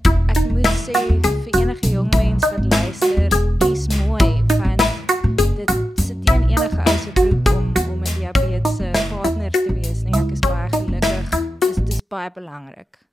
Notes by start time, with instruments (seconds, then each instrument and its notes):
0.05 upright bass E1, synth arpeggio sound E4, kick, closed hi-hat
0.35 synth arpeggio sound D#4, closed hi-hat
0.50 upright bass E1
0.64 synth arpeggio sound E4, snare, closed hi-hat
0.94 synth arpeggio sound F#4, snare, closed hi-hat
1.09 upright bass E2
1.24 upright bass C#2, synth arpeggio sound G#4, closed hi-hat
1.53 upright bass E1, synth arpeggio sound F#4, closed hi-hat
1.83 upright bass B1, closed hi-hat
2.13 upright bass B1, synth arpeggio sound E4, kick, closed hi-hat
2.42 synth arpeggio sound D#4, closed hi-hat
2.58 upright bass G#1
2.72 synth arpeggio sound E4, snare, closed hi-hat
3.02 synth arpeggio sound F#4, snare, closed hi-hat
3.17 upright bass E2
3.31 upright bass E1, synth arpeggio sound G#4, closed hi-hat
3.61 upright bass C#2, synth arpeggio sound F#4, closed hi-hat
3.90 snare, closed hi-hat
4.20 upright bass A1, synth arpeggio sound E4, kick, closed hi-hat
4.50 synth arpeggio sound D#4, closed hi-hat
4.65 upright bass A1
4.79 synth arpeggio sound E4, snare, closed hi-hat
5.09 synth arpeggio sound F#4, closed hi-hat
5.24 upright bass A2
5.38 upright bass F#1, synth arpeggio sound G#4, closed hi-hat
5.68 upright bass A1, synth arpeggio sound F#4, closed hi-hat
5.98 upright bass F#2, closed hi-hat
6.27 upright bass B1, synth arpeggio sound E4, kick, closed hi-hat
6.57 synth arpeggio sound D#4, closed hi-hat
6.72 upright bass E2
6.86 synth arpeggio sound E4, snare, closed hi-hat
7.16 synth arpeggio sound F#4, kick, closed hi-hat
7.31 upright bass B2
7.46 upright bass B1, synth arpeggio sound G#4, kick, closed hi-hat
7.76 upright bass E2, synth arpeggio sound F#4, closed hi-hat
8.06 snare, closed hi-hat
8.35 upright bass A1, synth arpeggio sound C#4, kick, closed hi-hat
8.65 synth arpeggio sound D#4, closed hi-hat
8.80 upright bass F#1
8.94 synth arpeggio sound E4, snare, closed hi-hat
9.24 upright bass E2, synth arpeggio sound E4, closed hi-hat
9.54 synth arpeggio sound F#4, closed hi-hat
9.69 upright bass A1
9.84 closed hi-hat
10.13 upright bass C#2, synth arpeggio sound E4, closed hi-hat
10.43 upright bass A1, synth arpeggio sound C#4, kick, closed hi-hat
10.73 synth arpeggio sound D#4, closed hi-hat
10.88 upright bass F#1
11.02 synth arpeggio sound E4, snare, closed hi-hat
11.32 upright bass E2, synth arpeggio sound E4, closed hi-hat
11.62 synth arpeggio sound F#4, closed hi-hat
11.77 upright bass A1
11.91 closed hi-hat